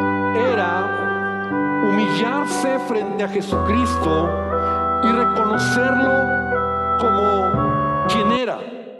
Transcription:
Already playing: grand piano G2 G3, oboe B4
0.48 grand piano F#4, oboe G4
1.00 grand piano G3
1.50 grand piano D3, oboe B4
2.00 grand piano G3
2.51 grand piano F#4
3.01 grand piano G3
3.51 grand piano E2, oboe C#5
4.02 grand piano G3
4.26 oboe D5
4.51 grand piano B4, oboe E5
5.03 grand piano G3
5.53 grand piano B2, oboe F#5
6.03 grand piano G3
6.52 grand piano B4, oboe E5
7.03 grand piano G3
7.54 grand piano D2, oboe C#5
8.05 grand piano F#3

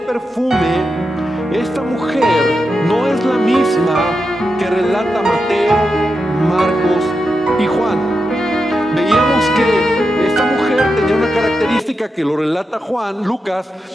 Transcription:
Already playing: grand piano G#1 G#3 B3 D#4 G#4 G#5
0.51 grand piano D#2 F#4 F#5
0.75 grand piano D#4
0.96 grand piano F#3
1.17 grand piano D#4
1.38 grand piano A#3
1.61 grand piano D#4
1.81 grand piano A#3
2.02 grand piano D#4
2.22 grand piano A#2 A#4 A#5, viola A#4
2.46 grand piano D#4
2.69 grand piano F#3, viola G#4
2.89 grand piano D#4
3.11 grand piano A#3, viola F#4
3.33 grand piano D#4
3.54 grand piano A#3 C#5 C#6
3.77 grand piano D#4
3.95 grand piano A#1 D5 D6, viola F4
4.18 grand piano F4
4.40 grand piano G#3, viola F#4
4.61 grand piano F4
4.83 grand piano A#3, viola G#4
5.06 grand piano F4
5.25 viola F4, grand piano G#4 A#4 A#5
5.50 grand piano F4
5.68 grand piano D#2 G#4 G#5, viola G#4
5.94 grand piano D#4
6.16 grand piano F#3, viola F#4
6.39 grand piano D#4
6.59 grand piano A#3 C#5 C#6
6.84 grand piano D#4
7.06 grand piano F#4
7.26 grand piano D#4
7.46 grand piano G#1 B4 B5
7.69 grand piano D#4
7.90 grand piano G#3
8.10 grand piano D#4
8.30 grand piano B3, viola F4
8.51 grand piano D#4
8.71 viola D#4, grand piano G#4
8.92 grand piano D#4
9.12 grand piano D#2 D#5 D#6, viola B4
9.35 grand piano D#4
9.55 grand piano G#3, viola A#4
9.76 grand piano D#4
9.97 grand piano B3, viola G#4
10.17 grand piano D#4
10.36 grand piano G#4 F#5 F#6
10.58 grand piano D#4
10.78 grand piano D#2 G5 G6
10.83 viola G4
11.02 grand piano D#4
11.22 grand piano A#3, viola A#4
11.42 grand piano D#4
11.62 grand piano C#4, viola B4

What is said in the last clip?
perfume. Esta mujer no es la misma que relata Mateo, Marcos y Juan. Veíamos que esta mujer tenía una característica que lo relata Juan, Lucas,